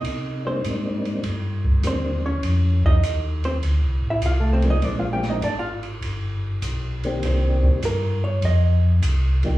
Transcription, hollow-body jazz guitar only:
X:1
M:4/4
L:1/16
Q:"Swing" 1/4=100
K:Cm
V:1 name="Hollow-body jazz guitar"
[Ee]2 [Cc]2 z8 [Cc]2 [_D_d]2- | [_D_d]2 [Ee]4 [Cc]2 z3 [=E=e] [Ff] [=A,=A] [Cc] [_E_e] | [Dd] [Ff] [Gg] [Ee] [Dd] [Ff] z8 z2 | c4 B2 _d2 e4 z4 |]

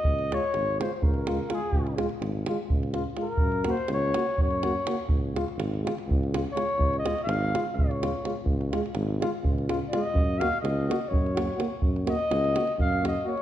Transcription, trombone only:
X:1
M:7/8
L:1/8
Q:1/4=125
K:Db
V:1 name="Trombone"
z F z F z F F | z F z F z F F | z G z G z G G | z F z F z F F |
z F z F z F F | z F z F z F F | z G z G z G G | z G z G z G G |]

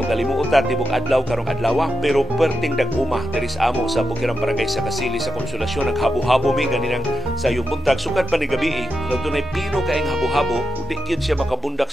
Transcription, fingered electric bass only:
X:1
M:4/4
L:1/8
Q:1/4=145
K:Ab
V:1 name="Fingered electric bass" clef=bass
F,,,3 =A,,,3 B,,,2- | B,,,3 B,,3 E,,2- | E,,3 B,,,3 A,,,2- | A,,,3 E,,3 B,,,2- |
B,,,3 E,,3 A,,,2- | A,,,3 E,,3 E,,2- | E,,3 A,,,3 D,,2 |]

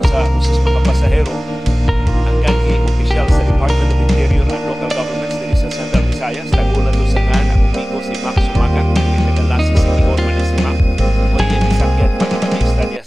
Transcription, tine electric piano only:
X:1
M:4/4
L:1/8
Q:"Swing 16ths" 1/4=74
K:Cm
V:1 name="Tine electric piano"
[E,B,D]3 [E,B,D]2 [E,B,F] z2 | [E,B,D]3 [E,B,D]4- [E,B,D] | [G,B,C]3 [G,B,C]2 [G,B,F] z2 | [G,B,C]3 [A,B,C]2 [A,B,C] [A,B,C]2 |]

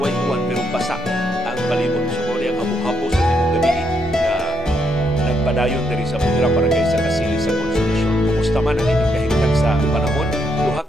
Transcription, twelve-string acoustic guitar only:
X:1
M:3/4
L:1/8
Q:1/4=117
K:Emix
V:1 name="Twelve-string acoustic guitar"
[B,,F,A,DF]2 [F,A,DF] [A,DF] [F,A,DF] [A,DF] | [E,,B,,E,A,B,E]2 [E,G,B,E]2 [E,G,B,E] [E,G,B,E] | [E,,B,,E,B,EF]2 [E,B,EF] [E,B,EF] [E,B,EF]2 | [D,A,B,F]2 [D,A,B,F]2 [D,A,B,F]2 |
[E,,B,,E,G,B,E]2 [E,G,B,E]2 [E,G,B,E]2 | [A,,E,A,CE]2 [E,A,CE]2 [E,A,CE] [A,CE] | [D,A,DF]2 [D,A,DF]2 [D,A,DF] [A,DF] |]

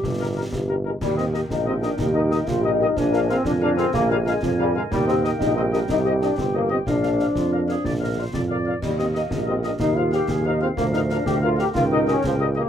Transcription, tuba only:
X:1
M:6/8
L:1/8
Q:3/8=123
K:Eb
V:1 name="Tuba" clef=bass
G,,,3 G,,,3 | E,,3 B,,,3 | E,,3 B,,,3 | B,,,3 F,,3 |
B,,,3 F,,3 | E,,3 B,,,3 | C,,3 G,,,3 | B,,,3 F,,3 |
B,,,3 F,,3 | E,,3 B,,,3 | E,,3 E,,3 | D,,3 D,,3 |
_D,,3 D,,3 |]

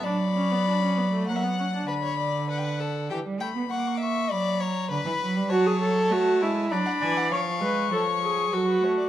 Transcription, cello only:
X:1
M:3/4
L:1/16
Q:1/4=99
K:Bm
V:1 name="Cello" clef=bass
F,8 F,4 | D,8 E, G, A, B, | ^A,4 F,4 D, E, F, G, | F,4 A,2 ^G,2 F,2 E,2 |
^E,2 ^G,2 E,4 F,2 A,2 |]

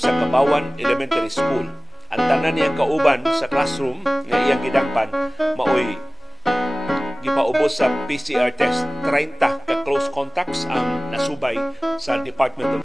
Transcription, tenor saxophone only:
X:1
M:4/4
L:1/16
Q:"Swing 16ths" 1/4=112
K:C#dor
V:1 name="Tenor saxophone"
B,2 z C z2 C z E z C z4 z | B,2 z C z2 C z E z C z3 C z | B,2 z C z2 C z D z C z4 z | B,2 z C z2 C z D z B, z3 B, z |
B,2 z C z2 C z E z C z4 z | B,2 z C z2 C z E z C z3 C z |]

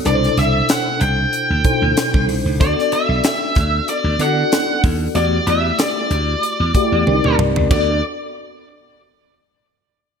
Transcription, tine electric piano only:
X:1
M:4/4
L:1/16
Q:"Swing 16ths" 1/4=94
K:Dmix
V:1 name="Tine electric piano"
[B,,DEABc]6 z4 [B,,D_E=EAc]4- [B,,D_E=EAc] z | [B,DFAd]6 z4 [B,DEFAd]4- [B,DEFAd] z | [A,EFGd]6 z4 [A,EFGd]2 [CD_EG_Bd]4 | [B,DFAd]2 z12 z2 |]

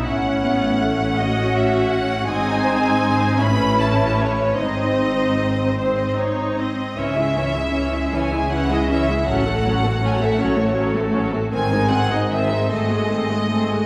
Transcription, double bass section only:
X:1
M:6/8
L:1/16
Q:3/8=52
K:G#phr
V:1 name="Double bass section" clef=bass
A,,,12 | G,,,6 A,,,6 | G,,,8- G,,,3 z | C,,6 C,,6 |
A,,,6 A,,,6 | G,,,6 G,,,6 |]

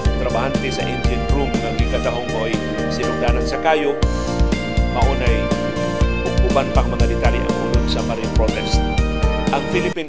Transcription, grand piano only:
X:1
M:4/4
L:1/8
Q:1/4=121
K:Bb
V:1 name="Grand piano"
[B,FGd] [B,FGd] [B,FGd] [B,FGf] [B,FGd] [B,FGd] [B,FGd] [B,EGe]- | [B,EGe] [B,EGd] [B,EGc] [B,EGd] [B,EGd] [B,EGd] [B,EGf] [B,EGd] | [B,DFc] [B,DFB] [B,DFc] [B,DFc] [B,DFc] [B,DFc] [B,DFc] [B,DFc] | [B,DFc] [B,DFc] [B,DFc] [B,DFc] [B,DFc] [B,DFc] [B,DFc] [G,B,EB]- |
[G,B,EB] [G,B,EB] [G,B,EB] [G,B,EB] [G,B,EB] [G,B,EA] [G,B,EB] [G,B,EB] |]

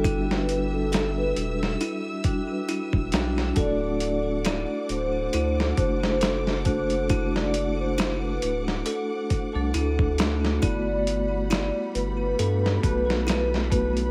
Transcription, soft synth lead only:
X:1
M:4/4
L:1/16
Q:"Swing 16ths" 1/4=68
K:Dmix
V:1 name="Soft synth lead"
A B2 A2 B2 z8 z | d4 d2 c4 c4 c2- | c d2 c2 B2 z8 z | d4 d2 B4 B4 B2 |]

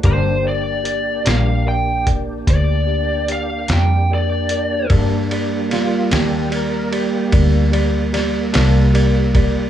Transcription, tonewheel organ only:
X:1
M:12/8
L:1/8
Q:3/8=49
K:Gm
V:1 name="Tonewheel organ"
[B,DG]12 | z2 F G B G z6 |]
V:2 name="Tonewheel organ"
z12 | [G,B,D]12 |]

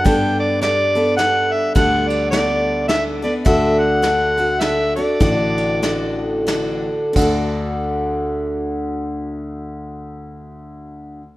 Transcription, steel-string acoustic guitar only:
X:1
M:3/4
L:1/8
Q:"Swing" 1/4=99
K:D
V:1 name="Steel-string acoustic guitar"
[G,B,DA]2 [G,B,DA] [B,DA] [G,B,DA]2 | [G,B,DA]2 [G,B,DA]2 [G,B,DA] [B,DA] | [D,DFA]2 [D,DFA] [DFA] [D,DFA] [DFA] | [D,DFA]2 [D,DFA]2 [D,DFA]2 |
[D,DFA]6- | [D,DFA]6 |]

